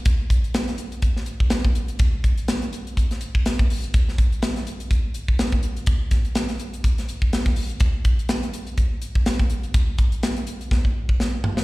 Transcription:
0.05 kick loud
0.05 closed hi-hat medium
0.30 kick medium
0.30 closed hi-hat medium
0.44 closed hi-hat soft
0.54 snare loud
0.54 closed hi-hat medium
0.68 snare soft
0.68 closed hi-hat soft
0.78 closed hi-hat medium
0.92 closed hi-hat soft
1.02 kick medium
1.02 closed hi-hat medium
1.17 snare soft
1.26 closed hi-hat medium
1.40 kick medium
1.50 snare loud
1.50 closed hi-hat medium
1.64 kick medium
1.64 closed hi-hat soft
1.75 closed hi-hat medium
1.88 closed hi-hat soft
1.99 kick loud
1.99 closed hi-hat medium
2.24 kick medium
2.24 closed hi-hat medium
2.37 closed hi-hat soft
2.48 snare loud
2.48 closed hi-hat medium
2.62 closed hi-hat soft
2.73 closed hi-hat medium
2.87 closed hi-hat soft
2.97 kick medium
2.97 closed hi-hat medium
3.11 snare soft
3.11 closed hi-hat soft
3.21 closed hi-hat medium
3.35 kick medium
3.46 snare loud
3.46 closed hi-hat medium
3.59 kick medium
3.59 closed hi-hat soft
3.70 open hi-hat medium
3.84 closed hi-hat soft
3.94 kick loud
3.94 closed hi-hat medium
4.09 snare soft
4.18 kick medium
4.18 closed hi-hat medium
4.32 closed hi-hat soft
4.42 snare loud
4.42 closed hi-hat medium
4.56 snare soft
4.56 closed hi-hat soft
4.67 closed hi-hat medium
4.80 closed hi-hat soft
4.91 kick medium
4.91 closed hi-hat medium
5.14 closed hi-hat medium
5.28 kick medium
5.39 snare loud
5.39 closed hi-hat medium
5.52 kick medium
5.52 closed hi-hat soft
5.63 closed hi-hat medium
5.77 closed hi-hat soft
5.86 kick loud
5.86 closed hi-hat medium
6.11 kick medium
6.11 snare soft
6.11 closed hi-hat medium
6.25 closed hi-hat soft
6.35 snare loud
6.35 closed hi-hat medium
6.48 snare soft
6.48 closed hi-hat soft
6.59 closed hi-hat medium
6.73 closed hi-hat soft
6.84 kick medium
6.84 closed hi-hat medium
6.98 snare soft
6.98 closed hi-hat soft
7.09 closed hi-hat medium
7.22 kick medium
7.33 snare loud
7.33 closed hi-hat medium
7.46 kick medium
7.46 snare soft
7.46 closed hi-hat soft
7.56 open hi-hat medium
7.70 closed hi-hat soft
7.80 kick loud
7.80 closed hi-hat medium
8.05 kick medium
8.05 closed hi-hat medium
8.19 closed hi-hat soft
8.29 snare loud
8.29 closed hi-hat medium
8.43 closed hi-hat soft
8.54 closed hi-hat medium
8.67 closed hi-hat soft
8.78 kick medium
8.78 closed hi-hat medium
9.02 closed hi-hat medium
9.15 kick medium
9.26 snare loud
9.26 closed hi-hat medium
9.39 kick medium
9.39 closed hi-hat soft
9.50 closed hi-hat medium
9.63 closed hi-hat soft
9.74 kick loud
9.74 closed hi-hat medium
9.98 kick medium
9.98 closed hi-hat medium
10.12 closed hi-hat soft
10.23 snare loud
10.23 closed hi-hat medium
10.36 closed hi-hat soft
10.47 closed hi-hat medium
10.61 closed hi-hat soft
10.71 kick medium
10.71 snare medium
10.85 kick medium
11.09 kick medium
11.20 snare medium
11.44 floor tom medium
11.57 snare medium

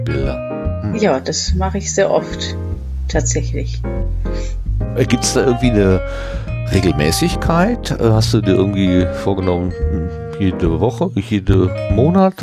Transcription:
0.00 0.20 A#2 medium
0.08 0.14 C#4 medium
0.08 0.17 C#5 medium
0.23 0.61 B2 medium
0.23 1.02 D#4 medium
0.23 1.04 D#5 medium
0.50 0.63 D#3 medium
0.50 0.63 G#3 medium
0.50 0.63 C#4 medium
0.50 0.63 G4 medium
0.50 0.63 A#4 medium
0.65 1.44 F2 medium
0.92 1.05 F3 medium
0.92 1.05 A#3 medium
0.92 1.05 D#4 medium
0.92 1.05 G#4 medium
0.92 1.05 C5 medium
1.48 2.27 D#2 medium
2.18 2.70 F3 medium
2.18 2.70 A#3 medium
2.18 2.70 D#4 medium
2.18 2.70 G#4 medium
2.18 2.70 C5 medium
2.30 2.69 F2 medium
2.72 3.11 C2 medium
3.13 3.93 A#1 medium
3.84 3.96 G3 medium
3.84 3.96 C4 medium
3.84 3.96 F4 medium
3.84 3.96 A#4 medium
3.84 3.97 C#5 medium
3.96 4.62 F1 medium
4.25 4.38 F3 medium
4.25 4.38 A#3 medium
4.25 4.38 D#4 medium
4.25 4.38 G#4 medium
4.25 4.38 C5 medium
4.66 4.79 G#1 medium
4.80 5.60 A#1 medium
4.80 5.21 G#3 soft
4.80 5.21 C#4 soft
4.80 5.21 G4 soft
4.80 5.21 C5 soft
4.80 5.21 D#5 soft
5.08 5.47 G4 medium
5.08 5.52 G5 medium
5.22 5.48 F3 medium
5.22 5.47 A#3 medium
5.22 5.48 D#4 soft
5.22 5.48 G#4 medium
5.22 5.48 C5 medium
5.49 5.56 F4 medium
5.49 5.57 F5 medium
5.63 6.29 F1 medium
5.63 5.90 D#4 medium
5.63 5.93 D#5 medium
5.90 6.30 C#4 medium
5.90 6.31 C#5 medium
6.34 6.46 A1 medium
6.47 7.27 A#1 medium
6.47 6.73 D#4 medium
6.47 6.76 D#5 medium
6.75 6.88 F4 medium
6.75 6.90 F5 medium
6.89 7.68 G4 medium
6.89 7.69 G5 medium
7.30 7.96 F1 medium
7.30 7.95 F3 medium
7.30 7.96 G#3 soft
7.30 7.95 A#3 medium
7.30 7.96 D#4 medium
7.30 7.96 C5 medium
8.00 8.13 B1 medium
8.14 8.80 A#1 medium
8.43 8.81 D#4 medium
8.43 8.87 D#5 loud
8.84 9.24 C#4 medium
8.84 9.24 C#5 medium
8.84 muted upright bass stroke soft
8.98 9.63 F1 medium
8.98 9.62 G#3 medium
8.98 9.62 C#4 soft
8.98 9.63 G4 medium
8.98 9.63 C5 soft
8.98 9.63 D#5 medium
9.41 9.53 C4 medium
9.41 9.55 C5 medium
9.67 11.03 A#3 medium
9.67 11.04 A#4 medium
9.67 muted upright bass stroke soft
9.81 10.61 D#2 medium
10.51 10.63 G3 medium
10.51 10.64 B3 medium
10.51 10.64 C#4 medium
10.51 10.64 D#4 medium
10.51 10.64 A#4 medium
10.65 11.44 A#2 medium
11.48 11.88 G#2 medium
11.65 11.74 C#4 medium
11.65 11.76 C#5 medium
11.75 12.14 D#4 medium
11.75 12.15 D#5 medium
11.90 12.18 F#2 medium

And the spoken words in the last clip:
Bilder. Hm. Ja, das mache ich sehr oft tatsächlich. Äh, Gibt es da irgendwie eine Regelmäßigkeit? Äh, Hast du dir irgendwie vorgenommen, jede Woche, jede Monat